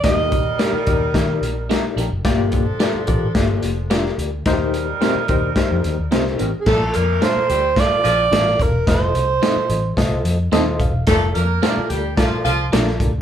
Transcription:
<<
  \new Staff \with { instrumentName = "Alto saxophone" } { \time 4/4 \key bes \major \tempo 4 = 109 ees''4 bes'2~ bes'8 r8 | r1 | r2. r8. r32 aes'32 | a'8 bes'8 c''4 d''4. bes'8 |
c''2 r2 | r1 | }
  \new Staff \with { instrumentName = "Reed electric piano" } { \time 4/4 \key bes \major <ees' ges' g' bes' ees''>8 r8 <ees' g' bes' d''>8 <ees' g' bes' d''>8 <ees' g' bes' d''>8 r8 <ees' g' bes' d''>8 r8 | <bes f' g' d''>8 r8 <f' g' bes' d''>8 <f' g' bes' d''>8 <bes f' g' d''>8 r8 <f' g' bes' d''>8 r8 | <ees' ges' g' bes' c''>8 r8 <ees' g' bes' c''>8 <ees' g' bes' c''>8 <ees' g' bes' c''>8 r8 <ees' g' bes' c''>8 r8 | <f' a' bes' des'' d''>8 r8 <f' a' bes' des'' d''>8 r8 <f' a' bes' d''>8 r8 <f' a' bes' ees'' f''>8 r8 |
<f' aes' a' c'' ees''>8 r8 <f' a' c'' ees''>8 r8 <f' a' c'' ees''>8 r8 <f' a' c'' ees'' c'''>8 f''8 | <f' a' bes' d''>8 r8 <f' a' bes' c'' d''>8 r8 <f' a' bes' d''>8 r8 <f' a' bes' d''>8 r8 | }
  \new Staff \with { instrumentName = "Reed electric piano" } { \clef bass \time 4/4 \key bes \major ees4. r2 r8 | g,4. r2 r8 | ees4. r2 r8 | bes,4. r2 r8 |
r1 | r1 | }
  \new Staff \with { instrumentName = "Clean electric guitar" } { \time 4/4 \key bes \major r4 <d' g' bes'>8 r4. <d' g' bes'>8 <d' g' bes'>8 | r4 <d' f' bes'>8 r4. <d' f' bes'>8 r8 | r4 <c' g' bes'>8 r4. <c' g' bes'>8 <c' g' bes'>8 | r4 <d' f' a'>8 r4. <d' f' a'>8 r8 |
r4 <c' ees' a'>8 r4. <c' ees' a'>8 r8 | r4 <d' f' a'>8 r4. <d' f' a'>8 r8 | }
  \new Staff \with { instrumentName = "Saxophone section" } { \time 4/4 \key bes \major <g ees' bes'>2.~ <g ees' bes'>8 r8 | <f d' a'>2.~ <f d' a'>8 r8 | <g ees' bes'>2.~ <g ees' bes'>8 r8 | <a a'>8 <bes bes'>4 <g g'>8 <f f'>8 <f f'>8 r4 |
r1 | <a a'>8 <bes bes'>4 <g g'>8 <f f'>8 <f f'>8 r4 | }
  \new Staff \with { instrumentName = "Fingered electric bass" } { \clef bass \time 4/4 \key bes \major ees,4 r8 ees,8 ees8 bes,,8. r16 bes,,16 ges,,16 | g,,4 r8 a,,8 g,,8 f,,4 d,8 | ees,4 r8 ees,8 r16 f,16 ees,16 ees,16 c,8 a,,16 r16 | bes,,8 f,8 r8 d,8 r8 bes,,8 a,,8 e,,8 |
f,,8 c,8 r8 a,,8 c,8 f,8 ees,8 e,,8 | f,,8 f,8 r8 d,8 r8 c,8 bes,,8 d,8 | }
  \new DrumStaff \with { instrumentName = "Drums" } \drummode { \time 4/4 <hh bd sn>8 <hh bd>8 <hh sn>8 <hh bd>8 <hh bd sn>8 hh8 <hh sn>8 hh8 | <hh bd sn>8 <hh bd>8 <hh sn>8 <hh bd>8 <hh bd sn>8 hh8 <hh sn>16 sn16 hh8 | <hh bd sn>8 hh8 <hh sn>8 <hh bd>8 <hh bd sn>8 hh8 <hh sn>16 sn16 hh8 | <cymc bd sn>8 hh8 <hh sn>8 hh8 <hh bd sn>8 hh8 <hh sn>16 sn16 <hh bd>8 |
<hh bd sn>8 hh8 <hh sn>8 hh8 <hh bd sn>8 hh8 <hh sn>8 <hh bd>8 | <hh bd sn>8 hh8 <hh sn>8 hh8 <hh bd sn>8 hh8 <hh sn>16 sn16 <hh bd>8 | }
>>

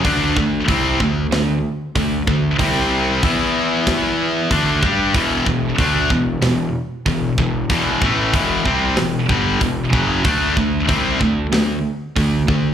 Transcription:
<<
  \new Staff \with { instrumentName = "Distorted electric guitar" } { \clef bass \time 4/4 \key e \minor \tempo 4 = 94 <d a d'>8 <d a>8 <c g c'>8 <d a>8 <d a>8 r8 <d a>8 <d a>8 | <c g c'>4 <e b e'>2 <d a d'>8 <g d' g'>8 | <e, b, e>8 <e, b,>8 <d a d'>8 <e, b,>8 <e, b,>8 r8 <e, b,>8 <e, b,>8 | <e, b, e>8 <a, e a>8 <e, b, e>8 <c g c'>8 <e, b,>8 <g, d g>8 <e, b,>8 <fis, cis fis>8 |
<d a d'>8 <d a>8 <c g c'>8 <d a>8 <d a>8 r8 <d a>8 <d a>8 | }
  \new Staff \with { instrumentName = "Distorted electric guitar" } { \clef bass \time 4/4 \key e \minor <d a d'>8 <d a>8 <c g c'>8 <d a>8 <d a>8 r8 <d a>8 <d a>8 | <c g c'>4 <e b e'>2 <d a d'>8 <g d' g'>8 | <e, b, e>8 <e, b,>8 <d a d'>8 <e, b,>8 <e, b,>8 r8 <e, b,>8 <e, b,>8 | <e, b, e>8 <a, e a>8 <e, b, e>8 <c g c'>8 <e, b,>8 <g, d g>8 <e, b,>8 <fis, cis fis>8 |
<d a d'>8 <d a>8 <c g c'>8 <d a>8 <d a>8 r8 <d a>8 <d a>8 | }
  \new Staff \with { instrumentName = "Picked electric bass" } { \clef bass \time 4/4 \key e \minor d,8 d,8 c,8 d,8 d,8 r8 d,8 d,8 | c,4 e,2 d,8 g,8 | e,,8 e,,8 d,8 e,,8 e,,8 r8 e,,8 e,,8 | e,,8 a,,8 e,,8 c,8 e,,8 g,,8 e,,8 fis,,8 |
d,8 d,8 c,8 d,8 d,8 r8 d,8 d,8 | }
  \new DrumStaff \with { instrumentName = "Drums" } \drummode { \time 4/4 <hho bd>8 bd8 <hho bd>8 bd8 <hho sn>4 <hho bd>8 bd8 | <hho bd>4 <hho bd>4 <hho bd sn>4 <hho bd>8 bd8 | <hho bd>8 bd8 <hho bd>8 bd8 <hho sn>4 <hho bd>8 bd8 | <hho bd>8 bd8 <hho bd>8 bd8 <hho sn>8 bd8 <hho bd>8 bd8 |
<hho bd>8 bd8 <hho bd>8 bd8 <hho sn>4 <hho bd>8 bd8 | }
>>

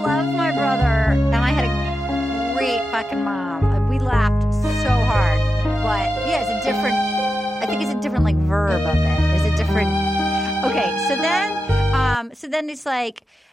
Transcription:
<<
  \new Staff \with { instrumentName = "Violin section" } { \time 4/4 \key aes \major \tempo 4 = 59 f''4 des''16 ees''8 f''4.~ f''16 r8 | r8 ees''4 f''4 g''4 f''8 | r8 ees''4 g''4 aes''4 g''8 | }
  \new Staff \with { instrumentName = "Grand piano" } { \time 4/4 \key aes \major des8 aes8 des'8 f'8 des'8 aes'8 des'8 aes'8 | aes8 ees'8 c''8 ees'8 c''8 aes8 c''8 aes8 | ees8 bes8 ees'8 g8 ees'8 bes'8 ees'8 bes'8 | }
  \new Staff \with { instrumentName = "Fingered electric bass" } { \clef bass \time 4/4 \key aes \major des,8. des,16 des,2~ des,8 g,,8 | aes,,8. aes,,16 aes,,2. | ees,8. ees,16 ees,2~ ees,8 g,,8 | }
>>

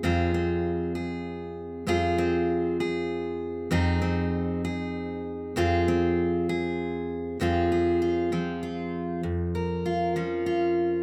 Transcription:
\new Staff \with { instrumentName = "Steel-string acoustic guitar" } { \time 6/8 \key f \minor \tempo 4. = 65 << { <c' f' aes'>8 c'4 aes'4. | <c' f' aes'>8 c'4 aes'4. | <c' ees' aes'>8 c'4 aes'4. | <c' f' aes'>8 c'4 aes'4. |
<f c' f' aes'>8 aes'8 f'8 c'8 f'4 | r8 bes'8 f'8 des'8 f'4 | } \\ { f,2. | f,2. | f,2. | f,2. |
f,4. f4. | f,4. f4. | } >> }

